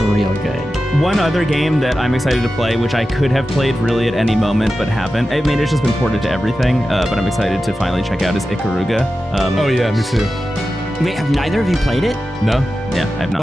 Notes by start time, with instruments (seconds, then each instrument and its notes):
Already playing: fingered electric bass G1, steel-string acoustic guitar F#3 D4, grand piano G3, analog synth pad F#4 F#5 B5
0.00 koto B4
0.16 steel-string acoustic guitar F#3
0.35 steel-string acoustic guitar B3, grand piano D4, ride
0.55 steel-string acoustic guitar F#3
0.74 fingered electric bass G1, grand piano F#4, koto C5, kick, ride
0.95 steel-string acoustic guitar D4
1.13 fingered electric bass A1, steel-string acoustic guitar F#3, grand piano D4, koto D5, snare, ride
1.34 steel-string acoustic guitar F#3
1.53 steel-string acoustic guitar B3, grand piano F#4, ride
1.73 steel-string acoustic guitar F#3
1.92 fingered electric bass F#1, steel-string acoustic guitar B3, grand piano D4, kick, ride
2.12 steel-string acoustic guitar D4
2.31 fingered electric bass G1, grand piano D3, steel-string acoustic guitar F#3, koto F#5, kick, ride
2.52 steel-string acoustic guitar F#3
2.71 steel-string acoustic guitar B3, grand piano D4, ride
2.90 steel-string acoustic guitar F#3
3.09 fingered electric bass G1, steel-string acoustic guitar B3, grand piano F#4, kick, ride
3.30 steel-string acoustic guitar D4
3.48 fingered electric bass A1, steel-string acoustic guitar F#3, grand piano D4, snare, ride
3.70 steel-string acoustic guitar F#3
3.88 steel-string acoustic guitar B3, grand piano F#4 D5, ride
4.09 steel-string acoustic guitar F#3
4.27 fingered electric bass G1, steel-string acoustic guitar B3, grand piano D4 F#5, ride
4.48 steel-string acoustic guitar D4
4.67 fingered electric bass A#1, steel-string acoustic guitar F3, grand piano A#3, analog synth pad A#4 D5 C6, koto A#4, kick, ride
4.87 steel-string acoustic guitar F3
5.06 steel-string acoustic guitar C4, grand piano F4, ride
5.26 steel-string acoustic guitar F3
5.45 fingered electric bass A#1, grand piano A#3, steel-string acoustic guitar C4, koto C5, kick, ride
5.65 steel-string acoustic guitar D4
5.84 fingered electric bass C2, steel-string acoustic guitar F3, grand piano F4, koto D5, snare, ride
6.05 steel-string acoustic guitar F3
6.23 grand piano A#3, steel-string acoustic guitar C4, ride
6.44 steel-string acoustic guitar F3
6.63 fingered electric bass A1, steel-string acoustic guitar C4, grand piano F4, kick, ride
6.83 steel-string acoustic guitar D4
7.02 fingered electric bass A#1, grand piano F3, steel-string acoustic guitar F3, koto F5, kick, ride
7.22 steel-string acoustic guitar F3
7.41 steel-string acoustic guitar C4, grand piano F4, ride
7.62 steel-string acoustic guitar F3
7.80 fingered electric bass A#1, grand piano A#3, steel-string acoustic guitar C4, ride
8.00 steel-string acoustic guitar D4
8.19 fingered electric bass C2, steel-string acoustic guitar F3, grand piano F4, snare, ride
8.40 steel-string acoustic guitar F3
8.59 grand piano A#3 G5, steel-string acoustic guitar C4, ride
8.79 steel-string acoustic guitar F3
8.98 fingered electric bass F1, steel-string acoustic guitar C4, grand piano F4 F5, ride
9.19 steel-string acoustic guitar D4
9.37 fingered electric bass G1, steel-string acoustic guitar F#3, grand piano G3, analog synth pad B4 F#5 B5, koto D5, kick, ride
9.58 steel-string acoustic guitar F#3
9.77 steel-string acoustic guitar B3, grand piano D4, ride
9.97 steel-string acoustic guitar F#3
10.16 fingered electric bass G1, steel-string acoustic guitar B3, grand piano B4, koto E5, kick, ride
10.36 steel-string acoustic guitar D4
10.55 fingered electric bass A1, steel-string acoustic guitar F#3, grand piano D4, koto F#5, snare, ride
10.75 steel-string acoustic guitar F#3
10.95 steel-string acoustic guitar B3, grand piano B4, ride
11.14 steel-string acoustic guitar F#3
11.34 fingered electric bass F#1, steel-string acoustic guitar B3, grand piano D4, kick, ride
11.54 steel-string acoustic guitar D4
11.74 fingered electric bass G1, grand piano D3, steel-string acoustic guitar F#3, analog synth pad G5, koto G5, kick, ride
11.94 steel-string acoustic guitar F#3
12.14 steel-string acoustic guitar B3, grand piano D4, ride
12.33 steel-string acoustic guitar F#3
12.52 fingered electric bass G1, steel-string acoustic guitar B3, grand piano B4, kick, ride
12.72 steel-string acoustic guitar D4
12.91 fingered electric bass A1, steel-string acoustic guitar F#3, grand piano D4, snare, ride
13.12 steel-string acoustic guitar F#3